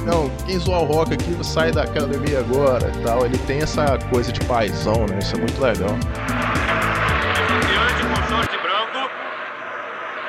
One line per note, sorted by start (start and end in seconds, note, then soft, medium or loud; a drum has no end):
0.00 0.63 A3 medium
0.00 0.63 C4 medium
0.00 0.63 E4 medium
0.00 0.63 C5 medium
0.12 0.22 C2 loud
0.12 kick loud
0.12 snare loud
0.12 closed hi-hat medium
0.12 cabasa soft
0.26 0.36 C2 medium
0.26 closed hi-hat soft
0.26 cabasa soft
0.39 0.49 C2 loud
0.39 closed hi-hat soft
0.39 cabasa medium
0.52 0.63 C2 medium
0.52 closed hi-hat soft
0.52 cabasa soft
0.66 0.76 G1 loud
0.66 4.91 D3 medium
0.66 4.90 G3 medium
0.66 1.56 A#3 medium
0.66 4.91 A#3 medium
0.66 1.56 D4 medium
0.66 1.56 G4 medium
0.66 4.91 G4 medium
0.66 1.56 A#4 medium
0.66 kick loud
0.66 closed hi-hat medium
0.66 cabasa soft
0.79 0.89 G2 medium
0.79 closed hi-hat soft
0.79 cabasa soft
0.93 1.03 G1 medium
0.93 closed hi-hat medium
0.93 cabasa medium
1.06 1.16 G1 medium
1.06 closed hi-hat soft
1.06 high conga medium
1.06 cabasa soft
1.19 1.30 G1 loud
1.19 kick loud
1.19 snare loud
1.19 closed hi-hat medium
1.19 cabasa soft
1.33 1.43 G1 medium
1.33 closed hi-hat soft
1.33 cabasa soft
1.46 1.56 D2 medium
1.46 closed hi-hat medium
1.46 cabasa medium
1.60 1.70 G1 medium
1.60 2.50 A#3 medium
1.60 2.50 D4 medium
1.60 2.50 G4 medium
1.60 2.50 D5 loud
1.60 closed hi-hat soft
1.60 high conga medium
1.60 cabasa soft
1.73 1.83 G1 loud
1.73 kick loud
1.73 closed hi-hat medium
1.73 cabasa soft
1.86 1.97 G1 medium
1.86 closed hi-hat soft
1.86 cabasa soft
2.00 2.10 G1 medium
2.00 closed hi-hat medium
2.00 high conga medium
2.00 cabasa medium
2.13 2.23 G1 medium
2.13 closed hi-hat soft
2.13 cabasa soft
2.27 2.37 G1 loud
2.27 kick loud
2.27 snare loud
2.27 closed hi-hat medium
2.27 cabasa soft
2.40 2.50 G1 medium
2.40 closed hi-hat soft
2.40 cabasa soft
2.53 2.64 G1 medium
2.53 2.77 A#3 medium
2.53 2.77 D4 medium
2.53 2.77 G4 medium
2.53 2.77 A#4 medium
2.53 closed hi-hat soft
2.53 cabasa medium
2.67 2.77 G1 medium
2.67 closed hi-hat soft
2.67 cabasa soft
2.80 2.90 A#1 loud
2.80 3.71 A#3 medium
2.80 3.71 D4 medium
2.80 3.71 G4 medium
2.80 3.71 A#4 medium
2.80 kick loud
2.80 closed hi-hat medium
2.80 cabasa soft
2.94 3.04 A#1 medium
2.94 closed hi-hat soft
2.94 cabasa soft
3.07 3.17 A#1 loud
3.07 closed hi-hat medium
3.07 cabasa medium
3.20 3.30 A#1 medium
3.20 closed hi-hat soft
3.20 cabasa soft
3.34 3.44 G1 loud
3.34 kick loud
3.34 snare loud
3.34 closed hi-hat medium
3.34 cabasa soft
3.47 3.57 G1 medium
3.47 closed hi-hat soft
3.47 cabasa soft
3.60 3.71 G1 medium
3.60 closed hi-hat medium
3.60 cabasa medium
3.74 3.84 G1 medium
3.74 4.64 A#3 medium
3.74 4.64 D4 medium
3.74 4.64 G4 medium
3.74 4.65 D5 loud
3.74 closed hi-hat soft
3.74 high conga medium
3.74 cabasa soft
3.87 3.97 G1 loud
3.87 kick loud
3.87 closed hi-hat medium
3.87 cabasa soft
4.01 4.11 G1 medium
4.01 closed hi-hat soft
4.01 cabasa soft
4.14 4.24 G1 medium
4.14 kick medium
4.14 snare medium
4.14 closed hi-hat medium
4.14 cabasa medium
4.27 4.38 G1 medium
4.27 closed hi-hat soft
4.27 cabasa soft
4.41 4.51 G1 loud
4.41 kick loud
4.41 snare loud
4.41 closed hi-hat medium
4.41 cabasa soft
4.54 4.64 G1 medium
4.54 closed hi-hat soft
4.54 cabasa soft
4.68 4.78 G1 loud
4.68 4.91 A#3 medium
4.68 4.91 D4 medium
4.68 4.91 G4 medium
4.68 4.91 A#4 medium
4.68 closed hi-hat soft
4.68 cabasa medium
4.81 4.91 G1 medium
4.81 closed hi-hat soft
4.81 cabasa soft
4.94 5.05 A1 loud
4.94 7.07 E3 medium
4.94 5.85 A3 medium
4.94 8.46 A3 medium
4.94 5.85 C4 medium
4.94 7.07 C4 medium
4.94 5.85 E4 medium
4.94 5.85 A4 loud
4.94 8.46 A4 medium
4.94 kick loud
4.94 closed hi-hat loud
4.94 cabasa soft
5.08 5.18 A2 medium
5.08 closed hi-hat soft
5.08 cabasa soft
5.21 5.31 A1 loud
5.21 closed hi-hat medium
5.21 cabasa medium
5.35 5.45 A1 medium
5.35 closed hi-hat soft
5.35 high conga medium
5.35 cabasa soft
5.48 5.58 A1 loud
5.48 kick loud
5.48 snare loud
5.48 closed hi-hat loud
5.48 cabasa soft
5.61 5.71 A1 medium
5.61 closed hi-hat soft
5.61 cabasa soft
5.75 5.85 E2 medium
5.75 closed hi-hat medium
5.75 cabasa medium
5.88 5.98 A1 medium
5.88 6.79 A3 medium
5.88 6.79 C4 medium
5.88 6.79 E4 medium
5.88 6.79 D5 loud
5.88 closed hi-hat soft
5.88 high conga medium
5.88 cabasa soft
6.02 6.12 A1 loud
6.02 kick loud
6.02 closed hi-hat medium
6.02 cabasa soft
6.15 6.25 A1 medium
6.15 closed hi-hat soft
6.15 cabasa soft
6.28 6.38 A1 medium
6.28 closed hi-hat medium
6.28 high conga medium
6.28 cabasa medium
6.42 6.52 A1 medium
6.42 closed hi-hat soft
6.42 cabasa soft
6.55 6.65 A1 loud
6.55 kick loud
6.55 snare loud
6.55 closed hi-hat medium
6.55 cabasa soft
6.69 6.79 A1 medium
6.69 closed hi-hat soft
6.69 cabasa soft
6.82 6.92 A1 medium
6.82 7.06 A3 medium
6.82 7.06 C4 medium
6.82 7.06 E4 medium
6.82 7.06 A4 medium
6.82 closed hi-hat soft
6.82 cabasa medium
6.95 7.06 A1 medium
6.95 closed hi-hat soft
6.95 cabasa soft
7.09 7.19 D2 loud
7.09 8.46 F#3 medium
7.09 7.99 A3 medium
7.09 8.46 D4 medium
7.09 7.99 D4 medium
7.09 7.99 F#4 medium
7.09 7.99 A4 medium
7.09 kick loud
7.09 closed hi-hat medium
7.09 cabasa soft
7.22 7.32 F#2 medium
7.22 closed hi-hat soft
7.22 cabasa soft
7.35 7.46 F#2 medium
7.35 closed hi-hat medium
7.35 cabasa medium
7.49 7.59 F#2 medium
7.49 closed hi-hat soft
7.49 high conga medium
7.49 cabasa soft
7.62 7.72 D2 loud
7.62 kick loud
7.62 snare loud
7.62 closed hi-hat loud
7.62 cabasa soft
7.76 7.86 D2 medium
7.76 closed hi-hat soft
7.76 cabasa soft
7.89 7.99 D2 medium
7.89 closed hi-hat medium
7.89 cabasa medium
8.03 8.13 D2 medium
8.03 8.46 A3 medium
8.03 8.46 D4 medium
8.03 8.46 F#4 medium
8.03 8.46 D5 loud
8.03 closed hi-hat soft
8.03 high conga medium
8.03 cabasa soft
8.16 8.26 D2 loud
8.16 kick loud
8.16 closed hi-hat loud
8.16 cabasa soft
8.29 8.39 D2 medium
8.29 closed hi-hat soft
8.29 high conga medium
8.29 cabasa soft
8.43 8.46 D2 medium
8.43 kick medium
8.43 snare medium
8.43 closed hi-hat medium
8.43 cabasa medium